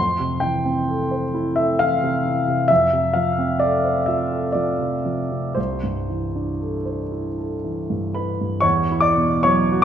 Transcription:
Already playing: F2 C6
0.20 C3
0.40 E3 G5
0.65 C4
0.89 A4
1.11 C5
1.34 E4
1.56 A4 E5
1.79 E3 F5
2.03 C3
2.25 E3
2.48 C3
2.68 F2 E5
2.93 C3
3.13 F3 F5
3.38 C4
3.60 A4 D5
3.84 C5
4.06 F4 E5
4.32 A4
4.52 F3 D5
4.79 C3
5.06 F3
5.31 C3
5.55 C2 C5
5.83 G2
6.10 E3
6.35 D4
6.61 A4
6.85 C5
7.12 E4
7.38 A4
7.64 E3
7.90 G2
8.15 E3 B4 B5
8.41 G2
8.60 E2 C#5 C#6
8.91 E4
9.01 D5 D6
9.17 B2
9.43 F#3 C#5 C#6
9.72 F#4

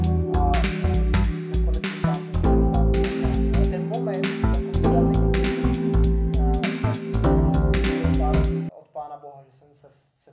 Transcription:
Already playing: E2 E3 G3 D4 F#4
0.04 closed hi-hat
0.34 E2, kick, closed hi-hat
0.54 kick, snare, closed hi-hat
0.64 snare, closed hi-hat
0.84 E2
0.94 kick, closed hi-hat
1.14 G2, kick, snare, closed hi-hat
1.24 closed hi-hat
1.54 kick, closed hi-hat
1.74 closed hi-hat
1.84 snare, closed hi-hat
2.04 E3
2.14 closed hi-hat
2.34 E1, closed hi-hat
2.44 A1 E3 A3 C4 G4, kick, closed hi-hat
2.74 A1, kick, closed hi-hat
2.94 kick, snare, closed hi-hat
3.04 snare, closed hi-hat
3.24 B1
3.34 kick, closed hi-hat
3.54 A1, kick, snare, closed hi-hat
3.64 closed hi-hat
3.94 closed hi-hat
4.14 closed hi-hat
4.24 snare, closed hi-hat
4.44 A2, kick
4.54 closed hi-hat
4.74 E1, closed hi-hat
4.84 A1 E3 A3 B3 G4, closed hi-hat
4.92 C4
5.14 A1, kick, closed hi-hat
5.34 kick, snare, closed hi-hat
5.44 snare, closed hi-hat
5.64 B1
5.74 closed hi-hat
5.94 A1, kick, closed hi-hat
6.04 kick, closed hi-hat
6.34 kick, closed hi-hat
6.54 closed hi-hat
6.64 snare, closed hi-hat
6.84 A2
6.94 closed hi-hat
7.14 A1, closed hi-hat
7.24 D2 E3 C4 D4 G4, kick, closed hi-hat
7.54 D2, kick, closed hi-hat
7.74 kick, snare, closed hi-hat
7.84 snare, closed hi-hat
8.04 E2
8.14 kick, closed hi-hat
8.34 D2, kick, snare, closed hi-hat
8.44 closed hi-hat

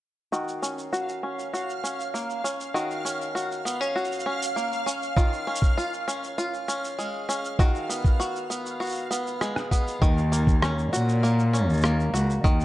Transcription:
0.32 D#3 F#4 F5 F6, shaker
0.48 shaker
0.62 C#4, shaker
0.78 shaker
0.93 F#4, shaker
1.09 shaker
1.23 C#4
1.39 shaker
1.53 F#4, shaker
1.69 shaker
1.84 C#4, shaker
2.00 shaker
2.14 A#3, shaker
2.30 shaker
2.44 C#4, shaker
2.60 shaker
2.74 D#3 F#4, shaker
2.91 shaker
3.05 C#4, shaker
3.21 shaker
3.35 F#4, shaker
3.52 shaker
3.65 B3, shaker
3.81 C#4, shaker
3.96 F#4, shaker
4.04 shaker
4.12 shaker
4.19 shaker
4.26 C#4
4.42 shaker
4.56 A#3, shaker
4.72 shaker
4.86 C#4, shaker
5.02 shaker
5.16 D#3 F4, kick, shaker
5.33 shaker
5.47 C#4
5.55 shaker
5.62 kick, shaker
5.77 F4, shaker
5.93 shaker
6.08 C#4, shaker
6.24 shaker
6.38 F4, shaker
6.54 shaker
6.68 C#4, shaker
6.84 shaker
6.99 G#3, shaker
7.29 C#4, shaker
7.45 shaker
7.59 D#3 F#4, kick, shaker
7.75 shaker
7.89 B3, shaker
8.05 kick, shaker
8.20 F#4, shaker
8.36 shaker
8.50 B3, shaker
8.66 shaker
8.80 F#4, shaker
8.84 shaker
8.86 shaker
8.89 shaker
8.91 shaker
8.94 shaker
8.97 shaker
9.11 B3, shaker
9.27 shaker
9.41 G#3, cross-stick, shaker
9.56 cross-stick, shaker
9.71 B3, kick, shaker
9.87 shaker
10.02 D#2 D#3, kick, shaker
10.18 shaker
10.32 A#3, shaker
10.47 kick, shaker
10.62 C#4, cross-stick, shaker
10.78 shaker
10.93 A#2 F#4, shaker
11.09 shaker
11.23 A#3, shaker
11.39 shaker
11.53 C#4, shaker
11.68 D#2, shaker
11.73 shaker
11.77 shaker
11.81 A#3, cross-stick, shaker
11.84 shaker
12.00 shaker
12.14 C#2 F#4, shaker
12.30 shaker
12.44 D#2 D#3, kick, shaker
12.60 shaker

